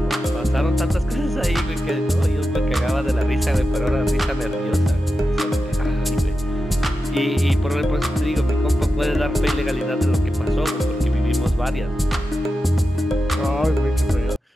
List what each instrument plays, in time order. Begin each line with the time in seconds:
Already playing: analog synth pad C3 G#3 D#4 F4
0.11 kalimba D#4, clap, cabasa
0.24 kalimba C5, kick, cabasa
0.44 fm bass C2, cabasa
0.58 kalimba D#4
0.78 cabasa
0.90 fm bass F1, analog synth pad G#4, kick, cabasa
1.11 cabasa
1.44 fm bass F1, cabasa
1.56 kick, clap, cabasa
1.76 kalimba D#4, cabasa
1.89 kalimba G#4
2.09 fm bass F2, cabasa
2.22 kick, cabasa
2.42 kalimba D#4, cabasa
2.55 fm bass F1, kalimba C5
2.75 clap, udu, cabasa
2.88 kalimba D#4, kick, cabasa
3.08 fm bass C2, cabasa
3.21 kalimba G#4
3.41 udu, cabasa
3.54 fm bass F1, kalimba D#4, kick, cabasa
3.74 kalimba C5, cabasa
3.87 kalimba D#4, udu
4.07 fm bass F1, kalimba G#4, cabasa
4.20 kalimba D#4, kick, clap, cabasa
4.41 cabasa
4.53 kalimba C5
4.73 fm bass F2, kalimba D#4, cabasa
4.86 kick, cabasa
5.07 udu, cabasa
5.19 fm bass F1, kalimba G#4
5.39 kalimba D#4, clap, cabasa
5.52 kalimba C5, kick, cabasa
5.72 fm bass F1, cabasa
5.85 kalimba D#4
6.06 cabasa
6.18 fm bass F1, analog synth pad F4, kick, cabasa
6.39 cabasa
6.71 fm bass F1, cabasa
6.84 kick, clap, cabasa
7.04 kalimba D#4, cabasa
7.17 kalimba G#4
7.37 fm bass F2, cabasa
7.50 kick, cabasa
7.70 kalimba D#4, cabasa
7.83 fm bass F1, kalimba C5
8.03 clap, udu, cabasa
8.16 kalimba D#4, kick, cabasa
8.36 fm bass C2, cabasa
8.49 kalimba G#4
8.69 udu, cabasa
8.82 fm bass F1, kalimba D#4, kick, cabasa
9.02 kalimba C5, cabasa
9.15 kalimba D#4, udu
9.35 fm bass F1, kalimba G#4, cabasa
9.48 kalimba D#4, kick, clap, cabasa
9.69 cabasa
9.81 kalimba C5
10.01 fm bass F2, kalimba D#4, cabasa
10.14 kick, cabasa
10.34 udu, cabasa
10.47 fm bass F1, kalimba G#4
10.67 kalimba D#4, clap, cabasa
10.80 kalimba C5, kick, cabasa
11.00 fm bass C2, cabasa
11.13 kalimba D#4
11.34 cabasa
11.46 fm bass F1, analog synth pad G#4, kick, cabasa
11.67 cabasa
11.99 fm bass F1, cabasa
12.12 kick, clap, cabasa
12.32 kalimba D#4, cabasa
12.45 kalimba G#4
12.65 fm bass F2, cabasa
12.78 kick, cabasa
12.98 kalimba D#4, cabasa
13.11 fm bass F1, kalimba C5
13.30 clap, udu, cabasa
13.44 kalimba D#4, kick, cabasa
13.63 fm bass C2, cabasa
13.77 kalimba G#4
13.96 udu, cabasa
14.09 fm bass F1, kalimba D#4, kick, cabasa
14.29 kalimba C5, cabasa